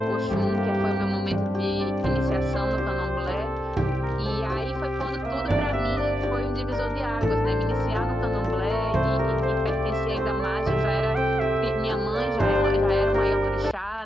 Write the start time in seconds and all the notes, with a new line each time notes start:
Already playing: A2 D4 E4 G4 A4 C5
0.07 C4, frame drum
0.29 G2 G4, frame drum
0.36 A4
0.43 G4
0.56 A#3
0.81 G4
1.31 D4, frame drum
1.55 G4
1.79 C4 D5
2.03 C2 C4 C5, frame drum
2.28 G4 D5, frame drum
2.53 C4 C5
2.78 G4, frame drum
3.27 C4 A4, frame drum
3.52 frame drum
3.77 C2 G4, frame drum
4.02 A#4, frame drum
4.25 C4 A4
4.50 G4, frame drum
4.75 C4
5.00 G4, frame drum
5.24 A#3 E5, frame drum
5.48 G1 D4 D5, frame drum
5.73 G4 E5, frame drum
5.97 D4 D5
6.23 G4, frame drum
6.71 D4 A#4, frame drum
6.97 frame drum
7.20 A1 A4, frame drum
7.45 C5, frame drum
7.69 C4 A#4
7.93 F4 A4, frame drum
8.21 C4
8.45 A4, frame drum
8.69 A3 A#4, frame drum
8.94 C2 C4 A4 C5, frame drum
9.18 G4 A#4, frame drum
9.42 C4 C5
9.66 G4 D5, frame drum
9.92 E5
10.09 D5
10.15 C4 C5, frame drum
10.40 D5, frame drum
10.66 C2 G4 E5, frame drum
10.91 frame drum
11.15 C4 G5
11.39 G4 E5, frame drum
11.66 C4
11.90 G4, frame drum
12.14 A#3 D5, frame drum
12.39 G1 D4 G4 C5, frame drum
12.64 G4 D5, frame drum
12.82 D5
12.89 D4 C5
13.14 G4 A#4, frame drum
13.63 D4 A4, frame drum